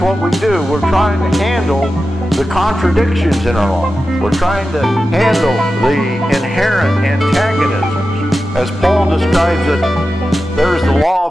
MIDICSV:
0, 0, Header, 1, 5, 480
1, 0, Start_track
1, 0, Key_signature, 1, "minor"
1, 0, Tempo, 500000
1, 795, Time_signature, 4, 2, 24, 8
1, 10583, End_track
2, 0, Start_track
2, 0, Title_t, "Tenor saxophone"
2, 0, Program_c, 0, 66
2, 4631, Note_on_c, 0, 67, 80
2, 4768, Note_off_c, 0, 67, 0
2, 4998, Note_on_c, 0, 71, 90
2, 5669, Note_off_c, 0, 71, 0
2, 6311, Note_on_c, 0, 71, 83
2, 6396, Note_off_c, 0, 71, 0
2, 6440, Note_on_c, 0, 71, 68
2, 6513, Note_off_c, 0, 71, 0
2, 6548, Note_on_c, 0, 74, 81
2, 6686, Note_off_c, 0, 74, 0
2, 6918, Note_on_c, 0, 69, 89
2, 7589, Note_off_c, 0, 69, 0
2, 8470, Note_on_c, 0, 67, 81
2, 8607, Note_off_c, 0, 67, 0
2, 8839, Note_on_c, 0, 71, 87
2, 9430, Note_off_c, 0, 71, 0
2, 9435, Note_on_c, 0, 74, 80
2, 9518, Note_off_c, 0, 74, 0
2, 9562, Note_on_c, 0, 74, 65
2, 9634, Note_off_c, 0, 74, 0
2, 10150, Note_on_c, 0, 71, 89
2, 10444, Note_off_c, 0, 71, 0
2, 10583, End_track
3, 0, Start_track
3, 0, Title_t, "Clean electric guitar"
3, 0, Program_c, 1, 27
3, 200, Note_on_c, 1, 62, 68
3, 257, Note_off_c, 1, 62, 0
3, 789, Note_on_c, 1, 64, 89
3, 857, Note_off_c, 1, 64, 0
3, 919, Note_on_c, 1, 64, 92
3, 977, Note_off_c, 1, 64, 0
3, 1158, Note_on_c, 1, 59, 68
3, 1217, Note_off_c, 1, 59, 0
3, 1269, Note_on_c, 1, 71, 76
3, 1337, Note_off_c, 1, 71, 0
3, 1510, Note_on_c, 1, 59, 87
3, 1609, Note_off_c, 1, 59, 0
3, 1748, Note_on_c, 1, 76, 68
3, 1790, Note_off_c, 1, 76, 0
3, 1879, Note_on_c, 1, 52, 67
3, 1915, Note_off_c, 1, 52, 0
3, 2122, Note_on_c, 1, 59, 66
3, 2178, Note_off_c, 1, 59, 0
3, 2711, Note_on_c, 1, 60, 87
3, 2778, Note_off_c, 1, 60, 0
3, 2841, Note_on_c, 1, 60, 91
3, 2898, Note_off_c, 1, 60, 0
3, 3082, Note_on_c, 1, 55, 66
3, 3139, Note_off_c, 1, 55, 0
3, 3192, Note_on_c, 1, 67, 70
3, 3258, Note_off_c, 1, 67, 0
3, 3432, Note_on_c, 1, 55, 85
3, 3531, Note_off_c, 1, 55, 0
3, 3672, Note_on_c, 1, 72, 69
3, 3712, Note_off_c, 1, 72, 0
3, 3803, Note_on_c, 1, 48, 67
3, 3837, Note_off_c, 1, 48, 0
3, 3911, Note_on_c, 1, 60, 89
3, 4010, Note_off_c, 1, 60, 0
3, 4043, Note_on_c, 1, 59, 84
3, 4126, Note_off_c, 1, 59, 0
3, 4285, Note_on_c, 1, 64, 65
3, 4318, Note_off_c, 1, 64, 0
3, 4634, Note_on_c, 1, 69, 83
3, 4699, Note_off_c, 1, 69, 0
3, 4766, Note_on_c, 1, 69, 96
3, 4820, Note_off_c, 1, 69, 0
3, 5009, Note_on_c, 1, 64, 64
3, 5062, Note_off_c, 1, 64, 0
3, 5119, Note_on_c, 1, 76, 75
3, 5181, Note_off_c, 1, 76, 0
3, 5357, Note_on_c, 1, 64, 88
3, 5453, Note_off_c, 1, 64, 0
3, 5597, Note_on_c, 1, 81, 71
3, 5635, Note_off_c, 1, 81, 0
3, 5728, Note_on_c, 1, 57, 68
3, 5759, Note_off_c, 1, 57, 0
3, 5966, Note_on_c, 1, 64, 69
3, 6021, Note_off_c, 1, 64, 0
3, 6557, Note_on_c, 1, 67, 85
3, 6621, Note_off_c, 1, 67, 0
3, 6686, Note_on_c, 1, 67, 93
3, 6740, Note_off_c, 1, 67, 0
3, 6922, Note_on_c, 1, 62, 68
3, 6978, Note_off_c, 1, 62, 0
3, 7033, Note_on_c, 1, 74, 74
3, 7099, Note_off_c, 1, 74, 0
3, 7272, Note_on_c, 1, 62, 89
3, 7370, Note_off_c, 1, 62, 0
3, 7512, Note_on_c, 1, 79, 70
3, 7552, Note_off_c, 1, 79, 0
3, 7641, Note_on_c, 1, 55, 68
3, 7676, Note_off_c, 1, 55, 0
3, 7884, Note_on_c, 1, 62, 69
3, 7939, Note_off_c, 1, 62, 0
3, 8473, Note_on_c, 1, 64, 85
3, 8539, Note_off_c, 1, 64, 0
3, 8603, Note_on_c, 1, 64, 93
3, 8659, Note_off_c, 1, 64, 0
3, 8846, Note_on_c, 1, 59, 66
3, 8900, Note_off_c, 1, 59, 0
3, 8955, Note_on_c, 1, 71, 73
3, 9020, Note_off_c, 1, 71, 0
3, 9191, Note_on_c, 1, 59, 90
3, 9290, Note_off_c, 1, 59, 0
3, 9431, Note_on_c, 1, 76, 71
3, 9472, Note_off_c, 1, 76, 0
3, 9562, Note_on_c, 1, 52, 64
3, 9596, Note_off_c, 1, 52, 0
3, 9803, Note_on_c, 1, 59, 69
3, 9859, Note_off_c, 1, 59, 0
3, 10391, Note_on_c, 1, 60, 90
3, 10458, Note_off_c, 1, 60, 0
3, 10519, Note_on_c, 1, 60, 94
3, 10577, Note_off_c, 1, 60, 0
3, 10583, End_track
4, 0, Start_track
4, 0, Title_t, "Tine electric piano"
4, 0, Program_c, 2, 4
4, 0, Note_on_c, 2, 43, 69
4, 0, Note_on_c, 2, 57, 63
4, 0, Note_on_c, 2, 59, 63
4, 0, Note_on_c, 2, 62, 63
4, 764, Note_off_c, 2, 43, 0
4, 766, Note_off_c, 2, 57, 0
4, 769, Note_off_c, 2, 59, 0
4, 771, Note_off_c, 2, 62, 0
4, 784, Note_on_c, 2, 40, 68
4, 788, Note_on_c, 2, 55, 66
4, 793, Note_on_c, 2, 59, 63
4, 798, Note_on_c, 2, 62, 65
4, 802, Note_on_c, 2, 66, 79
4, 2683, Note_off_c, 2, 40, 0
4, 2685, Note_off_c, 2, 55, 0
4, 2687, Note_off_c, 2, 59, 0
4, 2690, Note_off_c, 2, 62, 0
4, 2692, Note_off_c, 2, 66, 0
4, 2704, Note_on_c, 2, 40, 69
4, 2708, Note_on_c, 2, 55, 65
4, 2718, Note_on_c, 2, 62, 64
4, 2722, Note_on_c, 2, 64, 76
4, 4603, Note_off_c, 2, 40, 0
4, 4605, Note_off_c, 2, 55, 0
4, 4610, Note_off_c, 2, 62, 0
4, 4612, Note_off_c, 2, 64, 0
4, 4624, Note_on_c, 2, 45, 67
4, 4629, Note_on_c, 2, 55, 65
4, 4633, Note_on_c, 2, 59, 64
4, 4638, Note_on_c, 2, 60, 66
4, 4643, Note_on_c, 2, 64, 76
4, 6523, Note_off_c, 2, 45, 0
4, 6525, Note_off_c, 2, 55, 0
4, 6527, Note_off_c, 2, 59, 0
4, 6530, Note_off_c, 2, 60, 0
4, 6532, Note_off_c, 2, 64, 0
4, 6543, Note_on_c, 2, 43, 71
4, 6549, Note_on_c, 2, 57, 63
4, 6554, Note_on_c, 2, 59, 65
4, 6559, Note_on_c, 2, 62, 68
4, 8443, Note_off_c, 2, 43, 0
4, 8445, Note_off_c, 2, 57, 0
4, 8448, Note_off_c, 2, 59, 0
4, 8450, Note_off_c, 2, 62, 0
4, 8463, Note_on_c, 2, 40, 72
4, 8468, Note_on_c, 2, 55, 67
4, 8474, Note_on_c, 2, 59, 66
4, 8478, Note_on_c, 2, 62, 66
4, 8483, Note_on_c, 2, 66, 82
4, 10362, Note_off_c, 2, 40, 0
4, 10365, Note_off_c, 2, 55, 0
4, 10368, Note_off_c, 2, 59, 0
4, 10370, Note_off_c, 2, 62, 0
4, 10372, Note_off_c, 2, 66, 0
4, 10386, Note_on_c, 2, 40, 72
4, 10391, Note_on_c, 2, 55, 67
4, 10397, Note_on_c, 2, 71, 68
4, 10401, Note_on_c, 2, 62, 67
4, 10406, Note_on_c, 2, 64, 80
4, 10583, Note_off_c, 2, 40, 0
4, 10583, Note_off_c, 2, 55, 0
4, 10583, Note_off_c, 2, 62, 0
4, 10583, Note_off_c, 2, 64, 0
4, 10583, Note_off_c, 2, 71, 0
4, 10583, End_track
5, 0, Start_track
5, 0, Title_t, "Drums"
5, 314, Note_on_c, 9, 38, 114
5, 410, Note_off_c, 9, 38, 0
5, 1274, Note_on_c, 9, 38, 107
5, 1370, Note_off_c, 9, 38, 0
5, 2225, Note_on_c, 9, 38, 106
5, 2321, Note_off_c, 9, 38, 0
5, 3184, Note_on_c, 9, 38, 94
5, 3280, Note_off_c, 9, 38, 0
5, 4150, Note_on_c, 9, 38, 110
5, 4246, Note_off_c, 9, 38, 0
5, 5119, Note_on_c, 9, 38, 95
5, 5215, Note_off_c, 9, 38, 0
5, 6070, Note_on_c, 9, 38, 93
5, 6166, Note_off_c, 9, 38, 0
5, 7033, Note_on_c, 9, 38, 112
5, 7129, Note_off_c, 9, 38, 0
5, 7989, Note_on_c, 9, 38, 101
5, 8085, Note_off_c, 9, 38, 0
5, 8955, Note_on_c, 9, 38, 108
5, 9051, Note_off_c, 9, 38, 0
5, 9912, Note_on_c, 9, 38, 98
5, 10008, Note_off_c, 9, 38, 0
5, 10583, End_track
0, 0, End_of_file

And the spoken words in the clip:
what we do. We're trying to handle the contradictions in our life. We're trying to handle the inherent antagonisms. As Paul describes it, there's the law